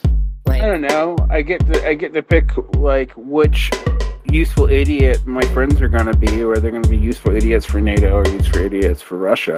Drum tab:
HH |----------------|----------------|x-x-x-x-x-x-x-x-|x-x-x-x-x-x-x-x-|
SD |------o-----o---|----------oro---|------o-----o---|----------o-o---|
BD |o--o----o--o----|o--o----o--o--o-|o--o----o--o----|o--o----o--o----|